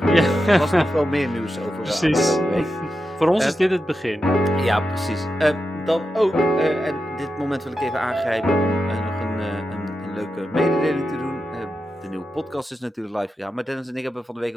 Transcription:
grand piano
0.02 F#2 A#3 C#4
0.06 D#4 G#4
2.13 E3 B3 C#4 F#4
2.18 G#4
4.22 F#2 A#3 C#4
4.26 D#4 F#4
4.34 G#4
6.33 E3 B3 C#4 F#4
6.39 G#4
7.77 G#5
8.11 E5
8.43 F#2 A#3 C#4
8.48 D#4 G#4
10.54 E3 B3 C#4
10.58 F#4 G#4

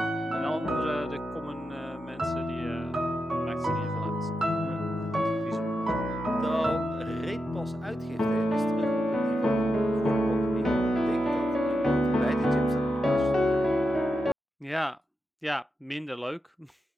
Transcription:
grand piano
Already playing: A1 F#5 F#6
0.31 C4 E4 E5 E6
0.65 B1 F#3 B3 B4 D#6
0.69 D#5
2.20 E2 E5 E6
2.59 B2
2.94 E3 D#5 D#6
3.30 B2 C#5 C#6
3.64 G#1 B4 B5
4.05 G#2
4.41 E3 E5 E6
4.79 G#2
5.14 A1 C#5 C#6
5.52 A3 E4
5.86 B1 B4 B5
6.25 A3 B3 D#5 D#6
6.64 E2 E5 E6
7.06 B2
7.46 E3
7.86 B2
8.19 A1 A3 E4 A4 C#5
8.51 D4
8.83 C#4
9.14 B3
9.44 C#2 A3 E4 A4 C#5
9.74 G#3
10.05 C#2 A3 E4 A4 C#5
10.65 B1 B3 F#4 A4 D5
10.96 E4
11.26 D4
11.55 C#4
11.84 D2 B3 F#4 B4 D5
12.14 A3
12.44 D2 B3 F#4 B4 D5
13.04 C#2 C#4 E4 G#4 E5
13.34 F#4
13.64 E4
13.95 D#4
14.26 A1 C#4 F#4 A4 C#5

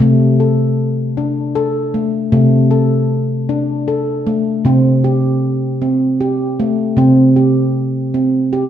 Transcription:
handpan
0.00 C3 A3
0.40 A4
1.17 D4
1.55 A4
1.94 A3
2.32 C3 A3
2.71 A4
3.49 D4
3.88 A4
4.27 A3
4.65 C3 C4
5.04 G4
5.82 C4
6.21 G4
6.60 A3
6.97 C3 C4
7.36 G4
8.14 C4
8.53 G4

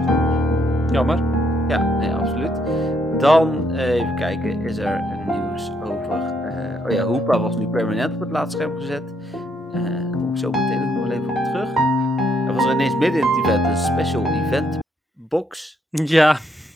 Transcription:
grand piano
Already playing: F1 F2 C3 A#4 F5 G5 G#5
0.08 D#1 D#2 G5
0.50 A#2
0.91 A#3
1.33 A#2 G#5
1.77 G3 G5
2.21 A#2 F5
2.44 D#5
2.66 D#3 C5
3.13 A#2 A#4
3.57 F2
4.00 C3 G#5
4.44 G#3
4.86 G5
5.28 F4 F5
5.90 D#5
6.10 C4 F5
6.50 C3
6.90 A#2 C#5
7.32 F3
7.72 C#4
8.54 A#4
9.34 F4
9.74 F3
10.14 C3
10.54 G3 G#5
10.96 A#3
11.29 G#5
11.36 G5
11.76 C3 A#5
12.18 G3 G#5
12.59 A#3 A#5
13.23 C6
13.44 F2 G#5
13.65 F5
13.84 C3 G5
14.25 D#3 G#5

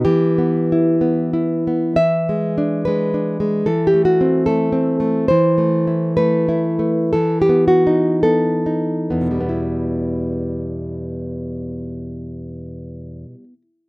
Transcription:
nylon-string guitar
0.05 E3 G4
0.38 B3
0.72 E4
1.01 B3
1.33 E4
1.67 B3
1.96 E3 E5
2.29 G#3
2.58 D4
2.85 G#3 B4
3.14 D4
3.40 G#3
3.66 E3 A4
3.87 G4
3.94 A3
4.05 F#4
4.21 C4
4.46 A3 A4
4.72 C4
5.00 A3
5.28 E3 C5
5.58 A3
5.87 E4
6.17 A3 B4
6.49 E4
6.79 A3
7.13 E3 A4
7.42 G4
7.49 B3
7.68 F#4
7.87 D#4
8.23 B3 A4
8.66 D#4
9.10 E2 B3
9.21 B2
9.31 G3
9.41 B3
9.49 E4

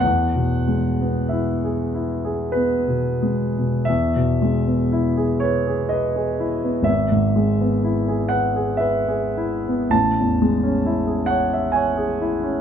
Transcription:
grand piano
0.00 E2 F#5
0.35 B2
0.68 G#3
1.01 B3
1.29 E4 E5
1.64 G#4
1.94 E4
2.24 G#4
2.52 B3 B4
2.88 B2
3.23 G#3
3.58 B2
3.85 E2 E5
4.16 B2
4.42 G#3
4.67 B3
4.92 E4
5.17 G#4
5.40 B4 C#5
5.67 G#4
5.89 B4 D#5
6.16 G#4
6.40 E4
6.64 B3
6.82 G#1 E5
7.12 G#2
7.36 G#3
7.60 B3
7.84 E4
8.08 G#4
8.29 B4 F#5
8.56 G#4
8.77 B4 E5
9.08 G#4
9.37 E4
9.68 B3
9.90 A1 A5
10.20 E2
10.42 G#3
10.63 C#4
10.86 E4
11.07 G#4
11.26 C#5 F#5
11.53 E5
11.72 C#5 G#5
11.97 G#4
12.21 E4
12.43 C#4

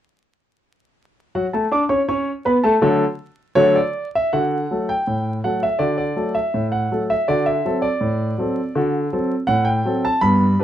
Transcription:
grand piano
1.35 F#3 F#4 F#5
1.54 A3 A4 A5
1.72 D4 D5 D6
1.89 C#4 C#5 C#6
2.08 C#4 C#5 C#6
2.45 B3 B4 B5
2.63 A3 A4 A5
2.81 D3 F#3 A3 A4
3.55 D3 F#3 A3 A4 C#5
3.75 D5
4.15 E5
4.33 D3 F#4 F#5
4.71 F#3 A3 A4
4.89 G5
5.07 A2
5.44 F#3 A3 A4 F#5
5.63 E5
5.79 D3 F#4 D5
5.98 D5
6.16 F#3 A3 A4
6.35 E5
6.54 A2
6.72 F#5
6.92 F#3 A3 A4
7.10 E5
7.28 D3 F#4 D5
7.46 E5
7.65 F#3 C4 A4
7.82 D5
8.01 A2
8.38 F#3 C4 A4
8.76 D3 F#4
9.13 F#3 C4 A4
9.47 A2 F#5
9.65 G5
9.85 F#3 C4 A4
10.05 A5
10.21 G2 B3 B5
10.59 G3 D4 B4

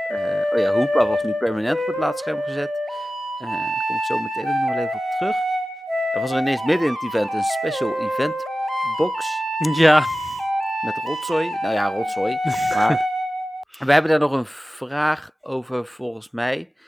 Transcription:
flute
Already playing: E5
0.11 D5
1.65 B4
1.94 C5
2.23 D5
2.88 B5
3.45 A5
4.44 G5
4.68 E5
4.93 F#5
5.88 E5
6.30 F#5
6.45 G5
6.57 B5
6.66 A5
6.73 B5
6.80 C6
6.87 D6
6.96 C6
7.07 B5
7.16 A5
7.29 G5
7.50 E5
7.75 C5
8.47 G5
8.68 C6
8.94 B5
9.15 A5
9.65 B5
9.91 C6
10.14 B5
10.39 G5
10.60 A5
11.06 B5
11.32 A5
11.53 G5
11.99 F#5

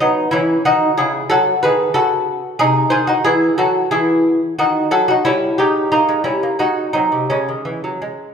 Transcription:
lute
0.00 F#3 B3 D#4
0.31 E3 C#4 E4
0.65 D#3 D#4 F#4
0.97 C#3 E4 G#4
1.30 F#3 F#4 A4
1.63 D#3 G#4 B4
1.94 C#3 F#4 A4
2.59 C3 D#4 G#4
2.90 D#3 G#4 C5
3.07 D#4 F#4
3.24 E3 E4 G#4
3.58 F#3 F#4 A4
3.91 E3 E4 G#4
4.58 D#3 D#4 F#4
4.91 F#3 F#4 A4
5.08 D#4 F#4
5.25 G3 C#4 E4
5.58 G#3 D#4 G4
5.92 A#3 D#4
6.09 G#3
6.24 G3 C#4 E4
6.43 A#3
6.59 G#3 D#4 F#4
6.93 F#3 C4 D#4
7.12 C3
7.30 C#3 G#3 C#4
7.49 D#3
7.65 E3
7.84 F#3
8.02 G#3

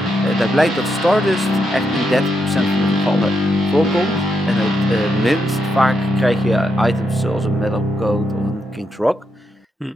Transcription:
overdriven electric guitar
0.06 C2 G2 C3
0.37 C2 G2 C3
0.69 C2 G2 C3
1.32 C2 G2 C3
1.63 C2 G2 C3
1.94 G2 D3 G3
2.57 G2 D3 G3
2.89 G2 D3 G3
3.21 G2 D3 G3
3.83 G2 D3 G3
4.14 G2 D3 G3
4.46 C2 G2
4.50 C3

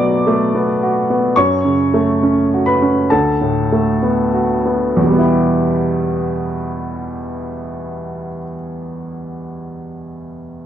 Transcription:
upright piano
Already playing: B2 A3 B3 F#4 D5 D6
0.00 F#3
0.27 A3
0.55 B3
0.83 F#4
1.10 B3
1.36 F#2 C#5 C#6
1.65 C#3
1.94 A3
2.23 C#4
2.54 F#4
2.66 B4 B5
2.82 C#4
3.10 D2 A4 A5
3.41 A2
3.72 A3
4.03 B3
4.34 F#4
4.66 B3
4.97 E2
5.02 B2
5.07 G3
5.13 B3
5.18 E4
5.24 G4

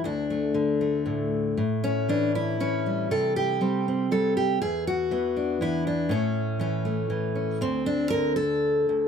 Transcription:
steel-string acoustic guitar
0.04 D2 D4
0.30 A3
0.54 D3
0.81 A3
1.06 A2
1.57 A2
1.84 C#4
2.09 E3 D4
2.35 E4
2.60 E3 C#4
2.86 G3
3.11 C3 A4
3.36 G4
3.61 G3 C4
3.88 C4
4.11 G3 A4
4.37 G4
4.62 E2 G#4
4.87 F#4
5.11 E3 B3
5.37 D4
5.61 E3 E4
5.87 D4
6.09 A2 C#4
6.59 E3 C#4
6.85 A3
7.10 E3
7.35 C#4
7.61 D2 C4
7.86 D4
8.10 D3 A#4
8.36 A4
8.89 D2

